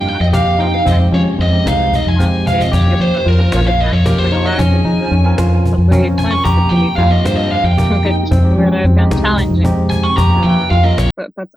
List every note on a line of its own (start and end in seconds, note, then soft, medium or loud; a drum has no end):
0.00 0.16 G2 medium
0.00 0.10 G4 medium
0.07 0.21 G5 medium
0.07 cajon slap soft
0.20 0.80 F2 medium
0.20 0.26 D#5 medium
0.32 0.76 A#3 medium
0.32 0.77 C4 medium
0.32 0.77 D#4 medium
0.32 0.55 G4 medium
0.32 0.77 G4 medium
0.32 0.60 F5 medium
0.32 cajon bass loud
0.59 0.81 D#4 medium
0.59 0.74 G5 medium
0.59 cajon slap soft
0.74 0.87 F5 medium
0.85 1.11 F2 medium
0.85 1.07 C4 medium
0.85 0.95 D#5 medium
0.85 cajon bass loud
0.99 1.34 G#3 medium
0.99 1.34 C4 medium
0.99 1.35 D#4 medium
0.99 1.35 G4 medium
1.12 1.25 F3 medium
1.12 1.34 C#4 medium
1.12 1.21 C#5 medium
1.39 1.63 F2 medium
1.39 1.61 C4 medium
1.39 1.68 D#5 medium
1.39 cajon slap soft
1.51 1.96 G#3 medium
1.51 1.96 C4 medium
1.51 1.96 D#4 medium
1.51 1.97 G4 medium
1.66 2.02 C2 medium
1.66 2.09 D#4 medium
1.66 1.94 F5 medium
1.66 cajon slap loud
1.93 2.08 D#5 medium
1.93 cajon bass medium
2.06 2.66 F2 medium
2.06 2.47 G#5 medium
2.18 2.63 G#3 medium
2.18 2.62 C4 medium
2.18 2.63 C4 medium
2.18 2.63 D#4 medium
2.18 2.64 G4 medium
2.18 cajon bass medium
2.18 cajon slap medium
2.47 2.60 F5 medium
2.47 cajon bass medium
2.61 2.74 D#5 medium
2.61 cajon bass medium
2.72 2.97 F2 loud
2.72 3.15 G4 medium
2.72 3.01 C#5 medium
2.72 cajon bass loud
2.86 3.21 A#3 medium
2.86 3.21 C#4 medium
2.86 3.21 F4 medium
2.86 3.22 G4 medium
2.99 3.11 F3 medium
2.99 3.28 C5 medium
2.99 cajon slap soft
3.26 3.50 F2 medium
3.26 3.68 F4 medium
3.26 3.52 A#4 medium
3.26 cajon slap soft
3.39 3.82 A#3 medium
3.39 3.83 C#4 medium
3.39 3.83 F4 medium
3.39 3.83 A#4 medium
3.52 3.89 A#1 medium
3.52 3.67 C#5 medium
3.52 cajon slap loud
3.67 3.80 F5 medium
3.80 3.93 D#5 medium
3.80 cajon slap soft
3.92 4.52 F2 medium
3.92 4.05 C#5 medium
4.05 4.49 A#3 medium
4.05 4.49 C#4 medium
4.05 4.49 F4 medium
4.05 4.27 G4 medium
4.05 4.50 G4 medium
4.05 4.18 A#4 medium
4.05 cajon bass loud
4.05 cajon slap soft
4.18 4.32 C5 medium
4.32 4.53 D#4 medium
4.32 4.46 C#5 medium
4.32 cajon slap soft
4.46 4.59 D#5 medium
4.58 4.83 F2 loud
4.58 4.80 C#4 medium
4.58 5.88 G#5 medium
4.58 cajon bass loud
4.71 5.06 C4 medium
4.71 5.07 C#4 medium
4.71 5.07 F4 medium
4.71 5.07 G#4 medium
4.85 4.97 F3 medium
4.85 5.06 D#4 medium
4.85 cajon slap soft
5.11 5.36 F2 loud
5.11 5.33 C#4 medium
5.11 cajon slap soft
5.24 5.68 C4 medium
5.24 5.69 C#4 medium
5.24 5.69 F4 medium
5.24 5.69 A#4 loud
5.38 5.74 F2 medium
5.38 5.81 F4 medium
5.38 cajon slap loud
5.65 cajon bass medium
5.65 cajon slap soft
5.78 6.38 F2 medium
5.91 6.35 C4 medium
5.91 6.35 C#4 medium
5.91 6.34 C#4 medium
5.91 6.35 F4 medium
5.91 6.36 A#4 medium
5.91 cajon bass loud
5.91 cajon slap soft
6.18 6.32 G#5 medium
6.18 cajon bass medium
6.18 cajon slap soft
6.31 6.44 C#6 loud
6.44 6.69 F2 loud
6.44 6.87 G4 medium
6.44 6.72 A#5 medium
6.44 cajon bass loud
6.57 6.92 A#3 medium
6.57 6.93 C4 medium
6.57 6.93 D#4 medium
6.57 6.93 G4 medium
6.70 6.83 F3 medium
6.70 6.96 G5 loud
6.70 cajon slap soft
6.96 7.22 F2 loud
6.96 7.41 F4 medium
6.96 7.11 F5 medium
6.96 cajon slap soft
7.10 7.54 A#3 medium
7.10 7.55 C4 medium
7.10 7.55 D#4 medium
7.10 7.55 G4 medium
7.10 7.25 D#5 medium
7.24 7.60 G2 medium
7.24 7.36 C5 medium
7.24 cajon slap loud
7.36 7.50 D#5 medium
7.51 7.65 F5 medium
7.51 cajon slap soft
7.64 8.24 F2 medium
7.64 8.14 G5 medium
7.77 8.21 A#3 medium
7.77 8.21 C4 medium
7.77 8.22 D#4 medium
7.77 7.99 G4 medium
7.77 8.22 A#4 medium
7.77 cajon bass loud
8.05 8.26 D#4 medium
8.05 cajon slap soft
8.31 8.55 F2 loud
8.31 8.52 C4 medium
8.31 cajon bass loud
8.43 8.79 G#3 medium
8.43 8.79 C4 medium
8.43 8.79 D#4 medium
8.43 8.79 G4 medium
8.58 8.70 F3 medium
8.58 8.79 C#4 medium
8.58 cajon slap soft
8.84 9.08 F2 loud
8.84 9.06 C4 medium
8.84 cajon slap soft
8.97 9.41 G#3 medium
8.97 9.41 C4 medium
8.97 9.41 D#4 medium
8.97 9.42 G4 medium
9.11 9.47 C2 medium
9.11 9.54 D#4 medium
9.11 cajon slap loud
9.38 cajon bass medium
9.50 10.10 F2 medium
9.63 10.07 G#3 medium
9.63 10.08 C4 medium
9.63 10.07 C4 medium
9.63 10.08 D#4 medium
9.63 10.08 G4 medium
9.63 cajon bass loud
9.90 10.04 G#5 medium
9.90 cajon bass medium
10.03 10.16 C#6 loud
10.17 10.42 F2 medium
10.17 10.60 G4 medium
10.17 10.45 A#5 medium
10.17 cajon bass loud
10.29 10.65 A#3 medium
10.29 10.65 C#4 medium
10.29 10.65 F4 medium
10.29 10.66 G4 medium
10.43 10.56 F3 medium
10.43 10.70 G5 medium
10.43 cajon slap soft
10.70 10.95 F2 loud
10.70 11.11 F4 medium
10.70 10.84 F5 medium
10.70 cajon slap soft
10.83 11.11 A#3 medium
10.83 11.11 C#4 medium
10.83 11.11 F4 medium
10.83 11.11 A#4 medium
10.83 10.98 D#5 medium
10.98 11.11 A#1 medium
10.98 11.10 C#5 medium
10.98 cajon slap loud